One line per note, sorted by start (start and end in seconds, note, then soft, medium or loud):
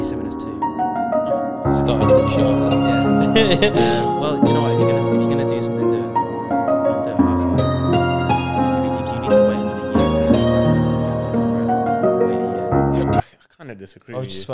0.00 1.62 D#2 soft
0.00 1.62 C#4 soft
0.00 1.62 D#4 soft
0.00 1.62 F#4 soft
0.62 0.78 A#5 soft
0.79 0.95 F#5 soft
0.96 1.12 F5 soft
1.12 1.29 D#5 soft
1.30 1.63 C#5 soft
1.65 4.39 C#2 medium
2.00 3.35 G#2 soft
2.00 2.08 C#5 medium
2.09 2.15 C5 medium
2.17 2.35 C#5 medium
2.35 3.70 C#3 soft
2.35 2.70 D#5 medium
2.71 3.70 F5 medium
3.04 4.39 G#3 soft
3.73 4.41 F3 soft
3.73 4.45 G#4 medium
4.42 7.16 A#2 medium
4.42 4.80 A#4 medium
4.77 6.12 F3 soft
4.77 6.83 C#5 medium
5.11 6.46 A#3 soft
5.82 7.16 F4 soft
6.16 6.48 A#5 soft
6.50 7.18 C#4 soft
6.50 6.67 F5 medium
6.68 6.84 D#5 medium
6.84 7.17 C#5 medium
7.19 9.92 F2 medium
7.54 8.88 C3 soft
7.58 7.92 D#5 medium
7.87 9.23 F3 soft
7.93 8.23 F5 medium
8.29 9.26 G#5 medium
8.58 9.92 C4 soft
9.27 9.94 G#3 soft
9.27 9.98 C5 medium
9.95 12.68 D#2 medium
9.99 10.33 C#5 medium
10.30 11.65 A#2 soft
10.30 12.36 D#5 medium
10.64 11.99 D#3 soft
11.33 12.69 A#3 soft
11.68 11.85 F#5 medium
11.86 12.03 F5 medium
12.03 12.71 F#3 soft
12.03 12.20 D#5 soft
12.20 12.69 A#4 medium
12.72 13.20 C#2 medium
13.07 13.20 G#2 soft
13.13 13.18 F5 medium